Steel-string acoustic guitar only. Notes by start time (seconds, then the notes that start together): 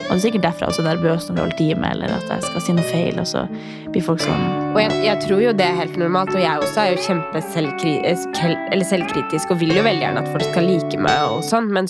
0.00 D5
0.70 D5
1.37 E5
2.08 C5
2.43 D5
2.77 D#5
4.20 D5
4.90 E5
5.59 F#5
6.62 C#5
9.70 D5
10.40 E5
11.08 F#5